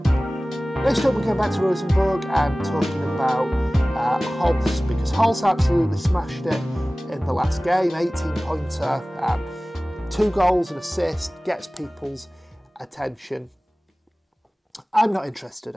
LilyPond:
<<
  \new Staff \with { instrumentName = "Flugelhorn" } { \time 4/4 \key c \minor \tempo 4 = 65 bes'4. aes'8 g'4 bes'4 | c''4. r2 r8 | c''4. bes'4. c''8 d''8 | ees''2. r4 | }
  \new Staff \with { instrumentName = "Clean electric guitar" } { \time 4/4 \key c \minor <c' ees' g' bes'>8 r16 <c' ees' g' c''>16 r4 <c' ees' g' c''>16 r4. r16 | <c' ees' g' bes'>8 r16 <c' ees' g' c''>16 r4 <c' ees' g' c''>16 r4. r16 | <d' ees' f' g'>8 r16 <d' ees' f' bes'>16 r4 <d' ees' f' bes'>16 r4. r16 | <d' ees' f' bes'>8 r16 <d' ees' f' bes'>16 r4 <d' ees' f' g'>16 r4. r16 | }
  \new Staff \with { instrumentName = "Tine electric piano" } { \time 4/4 \key c \minor <ees bes c' g'>8. <ees bes c' g'>8. <ees bes c' g''>4 <ees bes c' g'>8. <ees bes c' g'>8. | <ees bes c' g'>8. <ees bes c' g'>8. <ees bes c' g'>4 <ees bes c' g'>8. <ees bes c' g'>8. | <ees g f' d''>8. <ees g f' d''>8. <ees g f' d''>4 <ees g f' d''>8. <ees g f' d''>8. | <ees g f' f''>8. <ees g f' ees''>8. <ees g f' ees''>4 <ees g f' ees''>8. <ees g f' d''>8. | }
  \new Staff \with { instrumentName = "Analog synth bass" } { \clef bass \time 4/4 \key c \minor c,16 r8 c,8. g,16 r8. c,16 g,8. r16 c,16 | c,16 r8 c,8. g,16 r16 c16 g,16 r16 c16 c16 c,16 r16 f,16 | ees,16 r8 ees,8. c16 r8. ees,16 bes,,8. r16 ees,16 | ees,16 r8 ees,8. c16 r8. bes,,16 ees,8. r8 | }
  \new DrumStaff \with { instrumentName = "Drums" } \drummode { \time 4/4 <hh bd>8 hh8 <hh sn>8 hh8 <hh bd>8 hh8 <hh sn>8 hh8 | <hh bd>8 <hh sn>8 <hh sn>8 hh8 <hh bd>8 <hh bd>8 <hh sn>8 hh8 | <hh bd>8 hh8 <hh sn>8 hh8 <hh bd>8 hh8 <hh sn>8 hh8 | <hh bd>8 <hh sn>8 <hh sn>8 <hh bd>8 <hh bd>8 <hh bd>16 hh16 <hh sn>8 <hh bd>8 | }
>>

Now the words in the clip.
Next up, we're going back to Rosenborg and talking about uh, Holse because Holse absolutely smashed it in the last game, 18 pointer, um, two goals and assist, gets people's attention. I'm not interested.